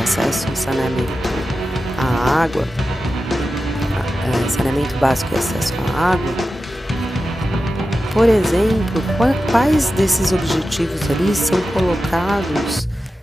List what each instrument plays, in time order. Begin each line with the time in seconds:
Already playing: fingered electric bass B0, overdriven electric guitar B1 B2, synth drone B1
0.21 fingered electric bass A1, overdriven electric guitar A2 A3, snare, ride
0.35 high conga
0.47 fingered electric bass F#1, overdriven electric guitar F#2 F#3, kick, ride, low conga
0.72 ride
0.98 fingered electric bass B0, overdriven electric guitar B1 B2, kick, ride, high conga
1.12 low conga
1.24 snare, ride
1.37 high conga
1.50 fingered electric bass F#1, overdriven electric guitar F#2 F#3, kick, ride, low conga
1.76 kick, ride
2.01 fingered electric bass C#1, overdriven electric guitar C#2 C#3, kick, ride, high conga
2.15 snare
2.27 snare, ride
2.41 high conga
2.53 ride, low conga
2.78 fingered electric bass F#1, overdriven electric guitar F#2 F#3, kick, ride
3.05 fingered electric bass B0, overdriven electric guitar B1 B2, kick, ride, high conga
3.18 low conga
3.31 fingered electric bass D1, overdriven electric guitar D2 D3, snare, ride
3.44 high conga
3.57 ride
3.82 fingered electric bass E1, overdriven electric guitar E2 E3, kick, ride
4.08 ride, high conga
4.33 fingered electric bass D1, overdriven electric guitar D2 D3, snare, ride
4.46 high conga
4.59 fingered electric bass B1, overdriven electric guitar B2 B3, kick, snare, ride, low conga
4.85 ride
5.10 fingered electric bass E1, overdriven electric guitar E2 E3, kick, ride, high conga
5.36 snare, ride
5.49 high conga
5.62 fingered electric bass B1, overdriven electric guitar B2 B3, kick, ride, low conga
5.87 kick, ride
6.13 fingered electric bass F#1, overdriven electric guitar F#2 F#3, kick, ride
6.26 snare
6.39 snare, ride
6.52 high conga
6.64 ride, low conga
6.89 fingered electric bass B1, overdriven electric guitar B2 B3, kick, ride, high conga
7.15 fingered electric bass E1, overdriven electric guitar E2 E3, kick, ride, high conga
7.30 low conga
7.41 fingered electric bass G1, overdriven electric guitar G2 G3, kick
7.53 mid tom, high conga
7.67 kick, low conga
7.79 floor tom
7.92 fingered electric bass B0, synth drone B1, overdriven electric guitar B1 B2, kick, ride
8.18 ride
8.44 fingered electric bass A1, overdriven electric guitar A2 A3, snare, ride
8.57 high conga
8.70 fingered electric bass F#1, overdriven electric guitar F#2 F#3, kick, ride, low conga
8.96 ride
9.22 fingered electric bass B0, overdriven electric guitar B1 B2, kick, ride, high conga
9.34 low conga
9.48 snare, ride
9.60 high conga
9.73 fingered electric bass F#1, overdriven electric guitar F#2 F#3, kick, ride, low conga
9.99 kick, ride
10.24 fingered electric bass C#1, overdriven electric guitar C#2 C#3, kick, ride, high conga
10.37 snare
10.50 snare, ride
10.64 high conga
10.76 ride, low conga
11.01 fingered electric bass D1, overdriven electric guitar D2 D3, kick, ride
11.27 ride, high conga
11.41 low conga
11.53 fingered electric bass B0, overdriven electric guitar B1 B2, snare, ride
11.67 high conga
11.79 fingered electric bass D1, overdriven electric guitar D2 D3, kick, ride, low conga
11.92 snare
12.04 fingered electric bass E1, overdriven electric guitar E2 E3, kick, ride
12.29 ride, high conga
12.42 snare
12.55 fingered electric bass D1, overdriven electric guitar D2 D3, snare, ride
12.68 high conga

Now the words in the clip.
acesso e saneamento à água, é, saneamento básico e acesso à água. Por exemplo, quais desses objetivos ali são colocados